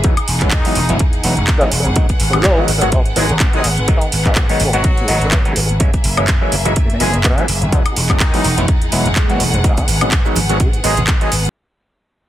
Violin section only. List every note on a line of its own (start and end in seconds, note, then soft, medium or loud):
0.00 5.76 G#4 medium
0.04 1.94 D#4 medium
0.04 5.76 F#5 medium
1.96 5.76 B3 medium
5.80 7.70 A#3 medium
5.80 11.49 G#4 medium
5.80 7.70 E5 medium
7.72 9.62 D#4 medium
7.72 11.49 F#5 medium
9.64 11.49 B3 medium